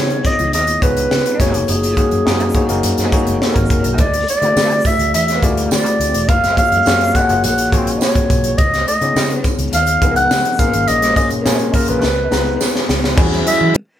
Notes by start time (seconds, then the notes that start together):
Already playing: C#3 B3 D#4 F4 G#4 C#5
0.10 closed hi-hat
0.25 D#5, kick, closed hi-hat
0.39 C#2, closed hi-hat
0.53 D#2 D#5, closed hi-hat
0.67 closed hi-hat
0.82 C#2 B3 D#4 F4 G#4 B4 C#5, kick, closed hi-hat
0.97 closed hi-hat
1.11 C#3, snare
1.26 closed hi-hat
1.40 F#1 G#3 D#4 F#4 G#4 C#5, kick, snare, closed hi-hat
1.46 A#3
1.54 F1, closed hi-hat
1.68 F#1 G#4, closed hi-hat
1.83 closed hi-hat
1.97 A#3 D#4 F#4 G#4 C#5, kick, closed hi-hat
2.11 F#2, closed hi-hat
2.25 F#2 A#3 D#4 F#4 G#4 A#4, snare
2.40 closed hi-hat
2.54 A#3 D#4 F#4 G#4 C#5, kick, closed hi-hat
2.69 F#1 A#3 D#4 F#4 G#4 A#4, closed hi-hat
2.83 F#2, closed hi-hat
2.98 F#2, snare, closed hi-hat
3.12 A#3 D#4 F#4 G#4 C#5, kick, closed hi-hat
3.27 F#1, closed hi-hat
3.42 A#4, snare
3.56 G#1, kick, closed hi-hat
3.70 F#1, kick, closed hi-hat
3.84 B1, closed hi-hat
3.98 D2 D5, kick, closed hi-hat, tambourine
4.14 closed hi-hat
4.28 D5, closed hi-hat, tambourine
4.41 D3 A3 E4 F#4 G#4 D5, closed hi-hat
4.56 D3, snare, tambourine
4.71 closed hi-hat
4.85 E5, kick, closed hi-hat, tambourine
4.99 D2, closed hi-hat
5.14 E2 E5, closed hi-hat, tambourine
5.28 snare, closed hi-hat
5.43 D2 A3 E4 F#4 G#4 D5, kick, closed hi-hat, tambourine
5.57 closed hi-hat
5.71 D3 D5, snare, tambourine
5.86 closed hi-hat
6.00 D2, closed hi-hat, tambourine
6.14 E1, closed hi-hat
6.29 F#1 F5, kick, closed hi-hat, tambourine
6.44 snare, closed hi-hat
6.57 A#3 F4 F#4 G#4 C#5 F5, kick, closed hi-hat, tambourine
6.72 F#2, closed hi-hat
6.86 F#2 A#3 F4 F#4 G#4 C#5, snare, tambourine
7.01 closed hi-hat
7.15 A#3 F4 F#4 G#4 C#5 F#5, kick, closed hi-hat, tambourine
7.29 F#1 A#3 F4 F#4 G#4 C#5, closed hi-hat
7.43 A#1 F#5, closed hi-hat, tambourine
7.58 closed hi-hat
7.72 A#1 A#3 F4 F#4 G#4 C#5, kick, closed hi-hat
7.87 closed hi-hat
8.01 C#5, snare, tambourine
8.15 kick, closed hi-hat
8.30 B1, kick, closed hi-hat, tambourine
8.44 closed hi-hat
8.58 C#2 D#5, kick, closed hi-hat, tambourine
8.74 snare, closed hi-hat
8.88 D#5, closed hi-hat, tambourine
9.01 C#3 B3 D#4 F4 G#4 C#5, closed hi-hat
9.16 C#3, snare, tambourine
9.30 closed hi-hat
9.44 kick, closed hi-hat, tambourine
9.59 C#2, closed hi-hat
9.73 D#2 F5, closed hi-hat, tambourine
9.87 closed hi-hat
10.02 C#2 F3 B3 D#4 G#4 A#4, kick, closed hi-hat
10.16 F#5, closed hi-hat
10.31 C#3, snare, tambourine
10.45 closed hi-hat
10.59 A#1 A#3 C#4 F4 G#4 A#4 F5, kick, closed hi-hat, tambourine
10.73 G#1, closed hi-hat
10.88 A#1 D#5, closed hi-hat
11.02 snare, closed hi-hat
11.16 A#3 C#4 F4 G#4 C#5 D#5, kick, closed hi-hat, tambourine
11.30 A#2, closed hi-hat
11.45 A#2 A#3 C#4 F4 G#4 A#4 C#5, snare, tambourine
11.59 closed hi-hat
11.73 A#3 C#4 F4 G#4 A#4, kick, open hi-hat, tambourine
11.88 A#1 A#3 C#4 F4 G#4 A#4 B4, closed hi-hat
12.03 C#2, snare, tambourine
12.30 C#2 B3 D#4 E4 G#4 A#5, snare, tambourine
12.38 F4
12.61 snare, tambourine
12.76 snare
12.89 C#2, snare, tambourine
13.04 snare
13.17 E2 C#3 F#3 G#3 C#4 E4 F#4 G#4 B4, kick, crash, tambourine
13.32 snare
13.46 C#4 E4 F#4 G#4 B4 E5, closed hi-hat, tambourine
13.61 E3